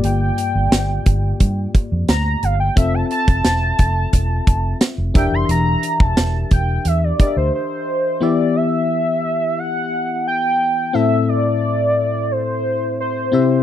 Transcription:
Already playing: G2 A#3 F4 G4 D5
0.04 G1 G5, closed hi-hat
0.38 closed hi-hat
0.55 G1
0.72 G1, snare, closed hi-hat
1.06 G1, kick, closed hi-hat
1.40 G2, kick, closed hi-hat
1.75 kick, closed hi-hat
1.92 F2
2.08 D2 A#5, snare, closed hi-hat
2.43 G1 F5, closed hi-hat
2.60 G5
2.76 F1 C4 F4 A4 E5, kick, closed hi-hat
2.94 A5
3.11 A5, closed hi-hat
3.28 F1, kick, closed hi-hat
3.45 E1, snare, closed hi-hat
3.79 F1, kick, closed hi-hat
4.13 E1, kick, closed hi-hat
4.47 F1, kick, closed hi-hat
4.81 snare, closed hi-hat
4.98 F1
5.14 E1 E3 D4 G4 A#4 E5 G5, kick, closed hi-hat
5.32 F1 C6
5.49 E1 A#5, closed hi-hat
5.83 closed hi-hat
6.00 E1 A5, kick
6.17 E1, snare, closed hi-hat
6.51 E1 G5, kick, closed hi-hat
6.85 E2 E5, closed hi-hat
7.04 D5
7.19 D4 G4 A#4 D5 D#5, kick, closed hi-hat
7.27 E5
7.37 D2 C5
7.55 C5
8.21 E3 B3 E4 G4 D5 E5
8.56 E5
9.59 F#5
10.28 G5
10.93 A2 C4 E4 A4 E5
11.29 D5
12.32 C5
13.00 C5
13.32 C3 C4 E4 G4 E5

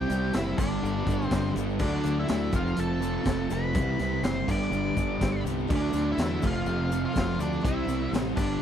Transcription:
Already playing: C3 E3 G3 C4 E4 G4 C5 G5
0.08 C2 C3 G3 C4 E4, snare, closed hi-hat, shaker
0.13 E4 C5
0.24 G3 C4 E4 C5
0.33 F#1 C3 G3 C4 E4 E5, snare, closed hi-hat, tambourine, shaker
0.37 E3 G3 C4 E4 C5
0.49 G3 C4 E4 C5
0.57 G1 G2 D3 G3 B3 D4 D5, kick, crash, shaker
0.62 G4 B4
0.73 shaker
0.82 G1 G2 D3 G3 B3 D4, shaker
0.96 G4 B4
1.06 G1 G2 D3 G3 B3 D4, kick, closed hi-hat, shaker
1.10 D4 G4 B4
1.20 D4 G4 B4, shaker
1.25 C4 C5
1.31 G1 G2 D3 G3 B3 D4 G4 B4, kick, snare, closed hi-hat, tambourine, shaker
1.45 snare
1.55 G1 G2 D3 G3 B3 D4 G4 B4, closed hi-hat, shaker
1.69 shaker
1.79 D2 D3 F#3 A3 D4 F#4 A4 D5, kick, crash, shaker
2.03 D2 D3 F#3 A3 D4 F#4 A4, closed hi-hat, shaker
2.17 D4 E4 F#4 A4 E5
2.28 D2 D3 F#3 A3 D4 F#4 A4, snare, closed hi-hat, tambourine, shaker
2.39 D4 F#4 A4
2.51 F1 F2 C3 F3 A3 C4 F4 A4, kick, closed hi-hat, shaker
2.56 F4 F5
2.67 shaker
2.75 F1 F2 C3 F3 A3 C4 A4, closed hi-hat, shaker
2.80 A5
2.88 C4 F4 A4
2.98 F2 C3 F3 A3 C4 F4 A4, closed hi-hat
3.02 A3 C4, shaker
3.12 C4 F4 A4
3.23 F1 F2 C3 F3 A3 C4 F4 A4, kick, snare, closed hi-hat, tambourine, shaker
3.37 C4 F4 A4
3.48 F1 F2 C3 F3 A3 C4 F4 A4 B4, closed hi-hat, shaker
3.54 B5
3.63 shaker
3.73 C2 C3 E3 G3 C4 E4 C5, kick, closed hi-hat, shaker
3.97 C2 C3 G3 C4 E4 C5, snare, closed hi-hat
4.01 C4
4.10 G3 C4 E4 C5
4.23 F#1 C3 E3 G3 C4 E4 C5 C6, snare, closed hi-hat, tambourine, shaker
4.36 G3 C4 E4 C5
4.47 G1 G2 D3 G3 B3 D4 G4 B4 D5, kick, crash, shaker
4.51 D6
4.62 shaker
4.71 G1 G2 D3 G3 B3 D4, shaker
4.84 D4 G4 B4
4.95 G1 G2 D3 G3 B3 D4 G4 B4, kick, closed hi-hat, shaker
5.08 D4 G4 B4
5.20 G1 G2 D3 G3 B3 D4 G4 B4, kick, snare, closed hi-hat, tambourine, shaker
5.31 D4 G4 B4
5.36 snare
5.43 C2 G2 D3 G3 B3 D4 G4 B4, closed hi-hat, shaker
5.59 shaker
5.67 D2 D3 F#3 A3 D4 F#4 A4, kick, crash, shaker
5.71 D4 D5
5.76 D4
5.92 D2 D3 F#3 A3 D4 F#4 A4, closed hi-hat, shaker
5.97 snare
6.04 D4 F#4 A4
6.11 E4 E5
6.17 E2 D3 F#3 A3 D4 F#4 A4, snare, closed hi-hat, tambourine, shaker
6.29 D4 F#4 A4
6.41 F1 F2 C3 F3 A3 C4 F4 A4, kick, crash, shaker
6.46 F4 F5
6.54 shaker
6.66 F1 F2 C3 F3 A3 C4, shaker
6.77 C4 F4 A4
6.89 F2 C3 F3 A3 C4 F4 A4, closed hi-hat, shaker
6.93 C4
7.01 C4 F4 A4
7.05 F4 F5
7.12 F2 C3 F3 A3 C4 F4 A4, shaker
7.16 F1 C4, kick, snare, closed hi-hat, tambourine
7.23 C4 F4 A4
7.30 snare
7.35 D2 A3 C4 F4 A4
7.39 F2 C3 F3 A3 C4 D4 D5, closed hi-hat, shaker
7.52 shaker
7.60 C3 E3 G3 C4 E4 C5
7.64 C2 C4 E4 E5, kick, closed hi-hat, shaker
7.85 C2 C3 G3 C4 E4 C5, shaker
7.89 G3 C4 E4, snare, closed hi-hat
7.99 G3 C4 E4 C5
8.11 A1 C3 E3 G3 C4 E4 C5, closed hi-hat, tambourine, shaker
8.16 snare
8.24 G3 C4 E4 C5
8.35 G1 G2 D3 G3 B3 D4 G4 B4 D5, kick, crash, shaker
8.39 D4
8.50 shaker

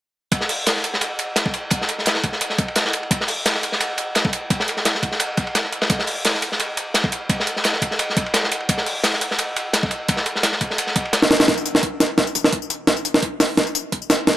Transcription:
0.32 kick, closed hi-hat, ride
0.41 snare
0.49 closed hi-hat, open hi-hat
0.66 snare, closed hi-hat, ride
0.76 snare
0.84 closed hi-hat, ride
0.94 snare
1.01 closed hi-hat, ride
1.19 closed hi-hat, ride
1.36 snare, closed hi-hat, ride
1.46 kick, ride
1.54 closed hi-hat, ride
1.70 kick, closed hi-hat, ride
1.81 snare
1.89 closed hi-hat, ride
1.98 snare
2.05 snare, closed hi-hat, ride
2.15 snare
2.24 kick, closed hi-hat, ride
2.32 snare
2.41 closed hi-hat, ride
2.50 snare
2.58 kick, closed hi-hat, ride
2.68 ride
2.75 snare, closed hi-hat, ride
2.85 snare
2.93 closed hi-hat, ride
3.03 ride
3.11 kick, closed hi-hat, ride
3.21 snare
3.28 closed hi-hat, open hi-hat
3.46 snare, closed hi-hat, ride
3.55 snare
3.63 closed hi-hat, ride
3.72 snare
3.80 closed hi-hat, ride
3.98 closed hi-hat, ride
4.15 snare, closed hi-hat, ride
4.25 kick, ride
4.33 closed hi-hat, ride
4.50 kick, closed hi-hat, ride
4.60 snare
4.68 closed hi-hat, ride
4.77 snare
4.85 snare, closed hi-hat, ride
4.95 snare
5.03 kick, closed hi-hat, ride
5.12 snare
5.20 closed hi-hat, ride
5.37 kick, closed hi-hat, ride
5.47 ride
5.55 snare, closed hi-hat, ride
5.64 snare
5.72 closed hi-hat, ride
5.82 snare, ride
5.90 kick, closed hi-hat, ride
5.99 snare
6.07 closed hi-hat, open hi-hat
6.25 snare, closed hi-hat, ride
6.34 snare
6.42 closed hi-hat, ride
6.52 snare
6.60 closed hi-hat, ride
6.77 closed hi-hat, ride
6.94 snare, closed hi-hat, ride
7.04 kick, ride
7.12 closed hi-hat, ride
7.29 kick, closed hi-hat, ride
7.40 snare
7.47 closed hi-hat, ride
7.56 snare
7.64 snare, closed hi-hat, ride
7.73 snare
7.82 kick, closed hi-hat, ride
7.91 snare
7.99 closed hi-hat, ride
8.10 snare
8.17 kick, closed hi-hat, ride
8.26 ride
8.34 snare, closed hi-hat, ride
8.44 snare
8.52 closed hi-hat, ride
8.60 ride
8.69 kick, closed hi-hat, ride
8.78 snare
8.86 closed hi-hat, open hi-hat
9.04 snare, closed hi-hat, ride
9.13 snare
9.21 closed hi-hat, ride
9.31 snare
9.39 closed hi-hat, ride
9.56 closed hi-hat, ride
9.73 snare, closed hi-hat, ride
9.83 kick, ride
9.91 closed hi-hat, ride
10.09 kick, closed hi-hat, ride
10.17 snare
10.26 closed hi-hat, ride
10.35 snare
10.43 snare, closed hi-hat, ride
10.52 snare
10.61 kick, closed hi-hat, ride
10.70 snare
10.78 closed hi-hat, ride
10.87 snare
10.96 kick, closed hi-hat, ride
11.05 ride
11.13 snare, closed hi-hat, ride
11.22 snare
11.30 snare, closed hi-hat, ride
11.39 snare, ride
11.48 E1, kick, snare, closed hi-hat
11.58 tambourine
11.66 closed hi-hat, tambourine
11.75 snare
11.83 kick, closed hi-hat
12.00 snare, closed hi-hat, tambourine
12.18 kick, snare, closed hi-hat
12.27 tambourine
12.35 E1, closed hi-hat, tambourine
12.44 snare
12.53 kick, closed hi-hat
12.62 tambourine
12.70 closed hi-hat, tambourine
12.87 E1, kick, snare, closed hi-hat
12.97 tambourine
13.05 closed hi-hat, tambourine
13.14 snare
13.22 kick, closed hi-hat
13.40 snare, open hi-hat, tambourine
13.57 kick, snare, closed hi-hat
13.67 tambourine
13.75 closed hi-hat, tambourine
13.92 E1, kick, closed hi-hat
14.02 tambourine
14.10 snare, closed hi-hat, tambourine
14.27 E1, kick, snare, closed hi-hat

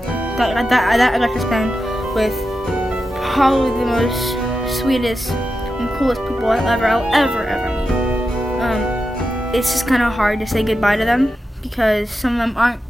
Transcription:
0.03 E3 B3 E4 B4
0.07 E3 E4 G5 B5, frame drum
0.30 G4
0.51 G4 F#5 B5
0.73 frame drum
0.94 C3 E5 A5
1.17 C5
1.34 B2 B3 F#4 B4
1.38 B2 D5 B5, frame drum
1.61 E5
1.82 D5 C6
1.86 B5
2.03 C5, frame drum
2.24 G2 B4
2.47 D5
2.64 F#2 C4 F#4 A4 A#5, frame drum
2.68 F#5 A5
2.91 E5
3.11 F#4 D5 A5
3.32 F#4, frame drum
3.50 A2 C4 F#4 A4 C5
3.55 A2 A5
3.93 B3 E4 B4
3.97 B2 E4 B5, frame drum
4.19 F#4
4.37 B2 B3 F#4 B4
4.41 B2 F#4 D#5 B5
4.63 frame drum
5.25 G2 B3 G4 B4 G5, frame drum
5.29 G2 G4 B5
5.71 E5
5.94 frame drum
6.15 G4 D5 B5
6.38 F#5
6.55 F#2 C#4 E4 F#4 A#5, frame drum
6.81 F#5
7.02 G#5
7.23 E5, frame drum
7.45 E4 F#5 A#5
7.67 E5
7.86 B2 B3 F#4 A4 D#5, frame drum
7.90 A5
8.29 B3 F#4 A4 B4 A5
8.54 frame drum
8.72 B3 F#4 A4
8.76 F#4 F#5 A5
9.15 E3 B3 E4 G4
9.19 E3 E4 E5 G5, frame drum
9.64 G5
9.86 B5, frame drum
10.09 A5
10.29 G5
10.51 D3 F#3 A4, frame drum
10.95 F#4 D5
11.16 G4

